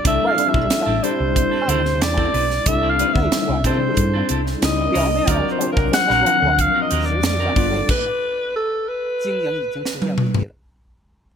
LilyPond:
<<
  \new Staff \with { instrumentName = "Alto saxophone" } { \time 4/4 \key g \mixolydian \tempo 4 = 92 \tuplet 3/2 { e''8 f''8 e''8~ } e''8 c''4. d''4 | \tuplet 3/2 { e''8 f''8 e''8~ } e''8 c''4 r8 ees''4 | \tuplet 3/2 { d''8 c''8 ais'8 } fis''4 \tuplet 3/2 { eis''8 ees''8 d''8 } d''4 | b'4 a'8 b'2 r8 | }
  \new Staff \with { instrumentName = "Clean electric guitar" } { \time 4/4 \key g \mixolydian <c' e' a'>8 r16 <c' e' a'>16 r16 <c' e' a'>16 <c' e' a'>16 r8 <c' e' a'>16 <c' e' a'>16 r8 <c' e' a'>16 <c' e' b'>16 r16 | r16 <c' e' a'>16 <c' e' b'>16 r8. <c' e' a'>16 r8 <c' e' a'>16 <c' e' a'>16 r8. <cis' e' ais'>16 r16 | <c' fis' ais'>8 r16 <c' fis' ais'>16 r16 <c' fis' ais'>16 <c' fis' ais'>16 r8 <c' fis' ais'>16 <c' fis' ais'>16 r8 <c' fis' ais'>16 <b f' b'>16 r16 | r1 | }
  \new Staff \with { instrumentName = "Tine electric piano" } { \time 4/4 \key g \mixolydian <g c' d' e' a'>8 <g c' d' e' a'>4 <g c' d' e' g'>4. r4 | <g c' d' e' a'>8 <g c' d' ees' e' c''>4 <g c' d' e' aes' a'>4. <g cis' ees' e' ais'>4 | <fis c' d' eis' ais'>8 <fis c' d' eis' c''>4 <eis fis c' d' ais'>4. r8 <g b d' f' a'>8 | r1 | }
  \new Staff \with { instrumentName = "Fingered electric bass" } { \clef bass \time 4/4 \key g \mixolydian c,16 r8 b,,16 r16 a,,16 r16 c,8 r16 d,8 e,8 b,,8 | c,8. d,16 r16 c,16 c8 g,8 c,8 cis,8 c,8 | d,16 r8 c,16 r16 ais,,16 r16 d,8 r16 ees,8 eis,8 g,,8 | r1 | }
  \new DrumStaff \with { instrumentName = "Drums" } \drummode { \time 4/4 <hh bd>8 hh16 bd16 <hh sn>8 hh8 <hh bd>8 hh16 sn16 <hh sn>16 bd16 hho16 sn16 | <hh bd>8 hh16 bd16 <hh sn>8 <hh bd>8 <hh bd>8 hh16 sn16 <hh sn>8 hho8 | <hh bd>8 hh16 bd16 <hh sn>16 sn16 hh8 <hh bd>8 hh8 <hh sn>8 <hho bd>8 | <cymc bd>4 r4 r4 sn16 tommh16 toml16 tomfh16 | }
>>